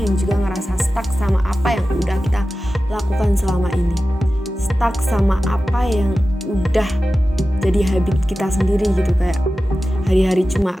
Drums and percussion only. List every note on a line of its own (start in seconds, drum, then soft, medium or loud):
0.07 closed hi-hat medium
0.31 kick loud
0.56 closed hi-hat medium
0.80 kick medium
0.80 cross-stick medium
1.04 closed hi-hat medium
1.29 kick loud
1.53 closed hi-hat medium
1.77 kick loud
1.77 cross-stick medium
2.02 closed hi-hat medium
2.26 kick loud
2.51 closed hi-hat medium
2.75 kick loud
2.75 cross-stick medium
2.99 closed hi-hat medium
3.24 kick loud
3.48 closed hi-hat medium
3.73 kick loud
3.73 cross-stick medium
3.97 closed hi-hat medium
4.21 kick loud
4.46 closed hi-hat medium
4.70 kick loud
4.70 cross-stick medium
4.95 closed hi-hat medium
5.19 kick loud
5.43 closed hi-hat medium
5.68 kick loud
5.68 cross-stick medium
5.92 closed hi-hat medium
6.16 kick loud
6.41 closed hi-hat medium
6.65 kick loud
6.65 cross-stick medium
6.90 closed hi-hat medium
7.14 kick loud
7.38 closed hi-hat medium
7.63 kick loud
7.63 cross-stick medium
7.87 closed hi-hat medium
8.12 kick loud
8.36 closed hi-hat medium
8.60 kick loud
8.60 cross-stick medium
8.85 closed hi-hat medium
9.09 kick loud
9.34 closed hi-hat medium
9.58 kick loud
9.58 cross-stick medium
9.82 closed hi-hat medium
10.07 kick loud
10.31 closed hi-hat medium
10.55 kick loud
10.55 cross-stick medium